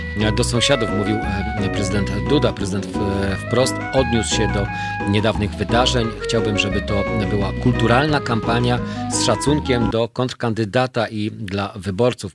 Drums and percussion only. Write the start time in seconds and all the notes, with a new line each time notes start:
0.19 high conga, high timbale, short guiro
0.36 high timbale, short guiro
0.53 high conga, high timbale, long guiro
0.88 high conga, high timbale, short guiro
1.06 high timbale, short guiro
1.22 high conga, low conga, high timbale, long guiro
1.57 high conga, high timbale, low timbale, short guiro
1.74 high timbale, short guiro
1.91 high conga, high timbale, long guiro
2.25 high conga, high timbale, short guiro
2.42 high timbale, short guiro
2.60 high conga, low conga, high timbale, long guiro
2.78 low timbale
2.95 high conga, low timbale, short guiro
3.12 low timbale, short guiro
3.29 high conga, high timbale, long guiro
3.63 high conga, high timbale, short guiro
3.80 high timbale, short guiro
3.97 high conga, low conga, high timbale, long guiro
4.30 high conga, high timbale, low timbale, short guiro
4.48 high timbale, short guiro
4.65 high conga, low conga, high timbale, long guiro
5.00 high conga, high timbale, short guiro
5.17 high timbale, short guiro
5.34 high conga, low conga, high timbale, long guiro
5.69 high conga, high timbale, low timbale, short guiro
5.86 high timbale, short guiro
6.03 high conga, high timbale, long guiro
6.37 high conga, high timbale, short guiro
6.55 high timbale, short guiro
6.71 high conga, low conga, high timbale, long guiro
7.05 high conga, high timbale, low timbale, short guiro
7.24 high timbale, short guiro
7.39 high conga, high timbale, long guiro
7.57 high conga
7.73 high conga, high timbale, short guiro
7.91 high conga, high timbale, short guiro
8.09 low conga, high timbale, long guiro
8.25 low conga
8.43 low conga, high timbale, short guiro
8.60 low conga, high timbale, short guiro
8.77 cowbell, high conga, long guiro
9.11 cowbell, high conga, short guiro
9.30 short guiro
9.46 cowbell, high conga, low conga, long guiro
9.80 cowbell, high conga, low timbale, short guiro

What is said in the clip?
do sąsiadów, mówił e, prezydent Duda. Prezydent wprost odniósł się do niedawnych wydarzeń. Chciałbym, żeby to była kulturalna kampania z szacunkiem do kontrkandydata i dla wyborców.